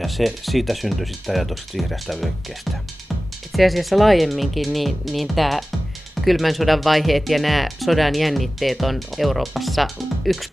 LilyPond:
\new DrumStaff \with { instrumentName = "Drums" } \drummode { \time 4/4 \tempo 4 = 137 <hh bd>8 hh16 hh16 <hh bd>8 hh16 hh16 <hh bd>8 hh16 hh16 <hh bd>8 hh16 hh16 | <hh bd>8 hh16 hh16 <hh bd>8 hh16 hh16 <hh bd>8 hh16 hh16 <hh bd>8 hh16 hh16 | <hh bd>8 hh16 hh16 <hh bd>8 hh16 hh16 <hh bd>8 hh16 hh16 <hh bd>8 hh16 hh16 | <hh bd>8 hh16 hh16 <hh bd>8 hh16 hh16 <hh bd>8 hh16 hh16 <hh bd>8 hh16 hh16 |
<hh bd>8 <cgho hh>16 hh16 <hh bd>8 hh16 <cgho hh>16 <cgho hh bd>8 hh16 hh16 <hh bd>8 hh16 hh16 | <hh bd>8 hh16 hh16 <hh bd>8 hh16 <cgho hh>16 <hh bd>8 hh16 <cgho hh>16 <hh bd>8 hh16 hh16 | }